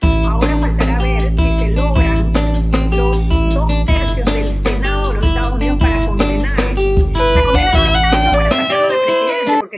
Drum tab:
HH |xxxxxxxxxx|xxxxxxxxxx|xxxxxxxxxx|xxxxxxxxxx|
SD |--r-r-----|--r-r-----|--r-r-----|--r-r-----|
BD |o------o--|o------o--|o------o--|o-----o-oo|

HH |xxxxxxxxxx|
SD |--r-r-----|
BD |o---------|